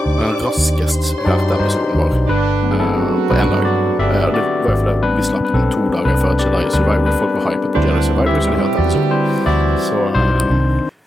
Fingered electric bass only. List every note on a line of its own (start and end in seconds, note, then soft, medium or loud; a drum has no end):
0.06 0.19 D2 medium
0.41 muted fingered electric bass stroke soft
0.57 1.13 D#2 medium
1.26 1.54 F#2 medium
1.60 1.74 G2 loud
1.95 2.08 D#2 medium
2.12 2.25 B1 medium
2.29 3.10 G1 loud
3.31 3.45 B1 loud
3.48 3.89 G2 loud
3.99 4.27 G1 medium
4.68 5.02 G#1 loud
5.02 5.29 A1 loud
5.54 5.67 B1 medium
5.88 muted fingered electric bass stroke medium
6.05 6.60 C2 loud
6.74 7.15 D2 medium
7.77 8.57 D2 loud
8.78 8.92 E2 loud
8.95 9.37 D3 medium
9.46 9.74 D2 medium
10.15 10.43 B1 medium
10.50 10.77 C2 loud